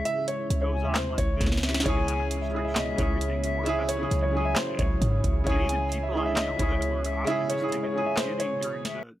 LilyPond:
<<
  \new Staff \with { instrumentName = "Flute" } { \time 4/4 \key cis \minor \tempo 4 = 133 r4. gis''8 r4. e''8 | gis''4 r4 e''4. e''8 | r4. gis''8 r2 | gis''4 r4 e''4. e''8 |
r4. gis''8 r4. e''8 | }
  \new Staff \with { instrumentName = "Grand piano" } { \time 4/4 \key cis \minor e''8 cis''8. cis''8 e''16 bis'8 cis''4. | cis''8 gis''8. e''8 e''16 dis''8 cis''4. | e''8 cis''8. cis''8 e''16 bis'8 cis''4. | cis''8 gis''8. e''8 e''16 dis''8 cis''4. |
e''8 cis''8. cis''8 e''16 bis'8 cis''4. | }
  \new Staff \with { instrumentName = "Felt piano" } { \time 4/4 \key cis \minor r1 | <cis cis' e' gis'>4 r8 <cis cis' e' gis'>8. r16 <cis cis' e' gis'>4 r8 | <cis cis' e' gis'>8 r16 <cis cis' e' gis'>8 r16 <cis cis' e' gis'>4. r4 | <cis cis' e' gis'>4 r8 <cis cis' e' gis'>8. r16 <cis cis' e' gis'>4 r8 |
<cis cis' e' gis'>8 r16 <cis cis' e' gis'>8 r16 <cis cis' e' gis'>4. r4 | }
  \new Staff \with { instrumentName = "Analog synth pad" } { \clef bass \time 4/4 \key cis \minor << { <cis e'>1~ | <cis e'>1~ | <cis e'>1~ | <cis e'>1~ |
<cis e'>1 | } \\ { gis1 | gis1 | fis1 | gis1~ |
gis1 | } >> }
  \new Staff \with { instrumentName = "808-style bass" } { \clef bass \time 4/4 \key cis \minor r4 cis,8. dis,8. cis,8 cis,4 | cis,2~ cis,8 cis,4.~ | cis,4 cis,4 r8 cis,8 gis,8 cis,8 | cis,2~ cis,8 cis,4. |
r1 | }
  \new DrumStaff \with { instrumentName = "Drums" } \drummode { \time 4/4 hh8 hh8 hh4 <hc hh sn>8 <hh bd>8 <hh bd sn>32 sn32 sn32 sn32 <hh sn>32 sn32 sn32 sn32 | <hh bd>8 hh8 hh4 <hc hh sn>8 <hh bd>8 hh8 hh8 | hh8 hh8 hh4 <hc hh sn>8 <hh bd>8 <hh bd>8 <hh bd>8 | <hh bd>8 hh8 hh4 <hc hh sn>8 <hh bd>8 hh8 hh8 |
hh8 hh8 hh4 <hc hh sn>8 hh8 hh8 <hh sn>8 | }
>>